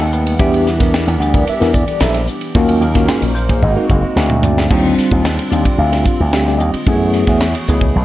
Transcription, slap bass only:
Already playing: D#2
0.39 E2
1.07 E2
1.20 D2
1.49 muted slap bass stroke
1.61 E2
1.88 muted slap bass stroke
2.01 A#1
2.55 D#2
2.81 D#2
3.08 G#2
3.22 A#1
3.63 G#1
3.90 F#1
4.16 D2
4.71 D#2
4.98 muted slap bass stroke
5.12 D#2
5.51 D#2
5.78 D2
6.20 D2
6.60 D#2
6.74 muted slap bass stroke
6.87 F#2
7.28 E2
7.69 C#2
7.96 B1

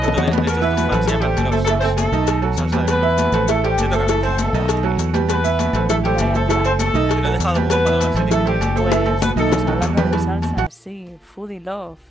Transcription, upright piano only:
0.03 A3 A4 A5
0.17 F#3 F#4 F#5
0.32 B3 B4 B5
0.61 E3 E4 E5
0.92 A3 A4 C5
1.08 E3 E4 E5
1.22 A3 A4 C5
1.52 A3 A4 C5
1.68 E3 E4 E5
1.83 A3 A4 C5
2.12 D#3 D#4 D#5
2.42 F#3 F#4 A4
2.73 G3 G4 B4
3.02 E3 E4 E5
3.33 A3 A4 C5
3.48 E3 E4 E5
3.64 A3 A4 C5
3.93 A3 A4 C5
4.09 E3 E4 E5
4.24 A3 A4 C5
4.54 D#3 D#4 D#5
4.83 F#3 F#4 A4
5.13 G3 G4 B4
5.44 E3 E4 E5
5.75 A3 A4 C5
5.89 E3 E4 E5
6.05 A3 A4 C5
6.35 A3 A4 C5
6.49 E3 E4 E5
6.65 A3 A4 C5
6.95 D#3 D#4 D#5
7.24 F#3 F#4 A4
7.56 G3 G4 B4
7.86 E3 E4 E5
8.16 A3 A4 C5
8.30 E3 E4 E5
8.45 A3 A4 C5
8.76 A3 A4 C5
8.91 E3 E4 E5
9.05 A3 A4 C5
9.37 D#3 D#4 D#5
9.67 F#3 F#4 A4
9.97 G3 G4 B4
10.12 E3 G3 B3
10.58 F#4 F#5

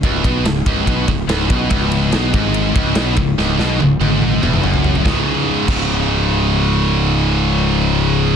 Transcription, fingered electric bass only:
0.03 C#1
0.24 B1
0.44 C#1
0.66 C#1
0.87 B1
1.08 C#1
1.28 C#1
1.50 B1
1.71 C#1
2.13 B1
2.34 G#1
2.76 C#1
2.96 B1
3.17 C#1
3.38 C#1
3.60 B1
3.80 C#1
4.01 G#1
4.43 E1
4.63 F#1
5.05 C#1
5.68 C#1

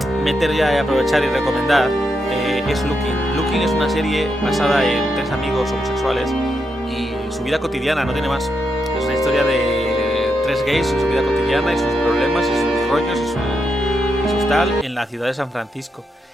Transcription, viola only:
0.00 G3
0.44 G#3
0.88 G3
1.33 F3
1.77 G3
2.65 G#3
3.10 F3
3.53 G3
3.97 G#3
4.42 G3
4.87 F3
5.32 G3
6.22 C4
6.68 A#3
7.13 G#3
7.58 G3
8.95 G4
9.40 F4
9.85 G4
10.29 G#4
10.73 G4
11.60 F4
13.36 D#4
13.80 G4
14.24 G#4

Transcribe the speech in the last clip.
meter ya y aprovechar y recomendar eh, es Looking. Looking es una serie basada en tres amigos homosexuales y su vida cotidiana, no tiene más. Es una historia de tres gays y su vida cotidiana y sus problemas y sus rollos y sus, y sus tal en la ciudad de San Francisco.